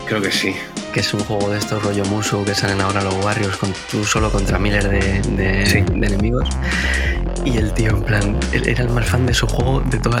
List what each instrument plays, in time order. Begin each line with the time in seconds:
Already playing: analog synth pad C#3 F3 G#3 F4, violin section C4 C5, riser
0.24 closed hi-hat
0.34 snare, closed hi-hat
0.77 analog synth pad C3 D#3 D#4, violin section D#4 D#5, snare, closed hi-hat
0.98 snare, closed hi-hat
1.09 closed hi-hat
1.19 snare, closed hi-hat
1.41 violin section F4 F5, snare, closed hi-hat
1.62 snare, closed hi-hat
1.83 snare
1.94 closed hi-hat
2.04 violin section G4 G5, snare, closed hi-hat
2.26 snare
2.47 analog synth pad C#3 F3 A#3 F4 A#4, snare, closed hi-hat
2.58 snare
2.68 snare, closed hi-hat
2.79 snare, closed hi-hat
2.89 snare, closed hi-hat
3.00 snare
3.11 snare, closed hi-hat
3.22 snare
3.32 snare, closed hi-hat
3.43 snare
3.53 snare
3.64 snare, closed hi-hat
3.75 snare
3.89 snare
4.03 snare
4.17 wobble bass F1, analog synth pad F3 C4 F4, kick, crash
4.38 closed hi-hat
4.49 brass ensemble F3 C4 F4, kick
4.60 wobble bass F1
4.81 closed hi-hat
4.92 wobble bass C2, brass ensemble F3 C4 F4
5.02 snare, clap
5.13 detuned saw bass G#1
5.24 closed hi-hat
5.34 brass ensemble F3 C4 F4
5.45 wobble bass F1
5.66 detuned saw bass F2, brass ensemble F3 C4 F4, open hi-hat
5.87 wobble bass F1, kick
6.09 closed hi-hat
6.20 brass ensemble F3 C4 F4, kick
6.41 detuned saw bass C2
6.51 closed hi-hat
6.62 brass ensemble F3 C4 F4
6.72 snare, clap
6.83 wobble bass C2
6.94 closed hi-hat
7.05 brass ensemble F3 C4 F4, kick
7.15 detuned saw bass F1
7.26 wobble bass F1
7.36 brass ensemble F3 C4 F4, open hi-hat
7.47 wobble bass G1
7.58 wobble bass F1, analog synth pad G#4, kick
7.79 closed hi-hat
7.90 brass ensemble F3 C4 F4, kick
8.00 wobble bass F1
8.21 closed hi-hat
8.32 wobble bass C2, brass ensemble F3 C4 F4
8.43 snare, clap
8.54 detuned saw bass G#1
8.64 closed hi-hat
8.75 brass ensemble F3 C4 F4
8.85 wobble bass F1
9.06 detuned saw bass F2, brass ensemble F3 C4 F4, open hi-hat
9.28 wobble bass F1, kick
9.49 closed hi-hat
9.60 detuned saw bass F1, brass ensemble F3 C4 F4, kick
9.92 open hi-hat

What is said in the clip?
Creo que sí. Que es un juego de estos rollo Musu que salen ahora los Warriors con tú solo contra miles de, de- Sí. de enemigos. Y el tío, en plan, él era el más fan de su juego de toda